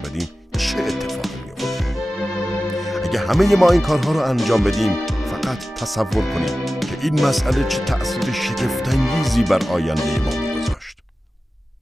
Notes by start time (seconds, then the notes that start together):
Already playing: A#3 D#4 G4 D5
0.05 closed hi-hat
0.20 closed hi-hat
0.54 C2 C3 G3 E4 B4, kick, closed hi-hat
0.90 closed hi-hat
1.09 closed hi-hat
1.24 snare, closed hi-hat
1.58 C3 G3 E4 B4, open hi-hat
1.80 C2, kick
1.93 G2 F3 A4 C5
3.33 D#2 D#3 A#3 D#4 G4 D5, kick, closed hi-hat
3.69 kick, closed hi-hat
3.88 closed hi-hat
4.03 snare, closed hi-hat
4.38 A#3 D#4 G4 D5, open hi-hat
4.59 D2, kick
4.73 closed hi-hat
5.08 D2, kick, closed hi-hat
5.43 snare, closed hi-hat
5.63 closed hi-hat
5.78 closed hi-hat
6.10 C2 C3 G3 B3 E4 B4, kick, closed hi-hat
6.48 closed hi-hat
6.67 closed hi-hat
6.82 snare, closed hi-hat
7.16 C3 G3 E4 B4, open hi-hat
7.38 C2, kick
7.51 G2 F3 G3 F4 A4 C5, kick, closed hi-hat
7.73 snare
7.87 kick, closed hi-hat
8.22 snare, closed hi-hat
8.42 closed hi-hat
8.57 C2, closed hi-hat
8.91 D#2 D#3 A#3 D#4 G4 D5, kick, closed hi-hat
9.27 kick, closed hi-hat
9.46 closed hi-hat
9.61 snare, closed hi-hat
9.97 A#3 D#4 G4 D5, open hi-hat
10.17 D2, kick
10.31 closed hi-hat
10.66 D2, kick, closed hi-hat